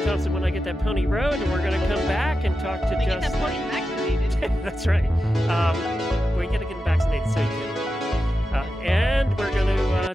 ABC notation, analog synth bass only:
X:1
M:4/4
L:1/16
Q:"Swing 16ths" 1/4=119
K:D
V:1 name="Analog synth bass" clef=bass
D,,2 z D,, z2 A,,, A,,, A,,, D,,, z D,,3 D,,, z | D,,2 z D,, z2 A,,, A,,, z D,,, D,,, z4 z | A,,,2 z A,,, z2 E,, E,,, E,, A,,3 E,, z3 | A,,,2 z A,,, z2 E,, E,,, z A,, A,, z4 z |
A,,,2 z A,,, z2 E,, E,,, G,,, G,, z G,,,3 G,, z |]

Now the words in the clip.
Thompson? When I get that pony road, we're going to come back and talk to When just. get that pony vaccinated. That's right. Um, we got to get him vaccinated so you can ride. Uh, And we're going to uh,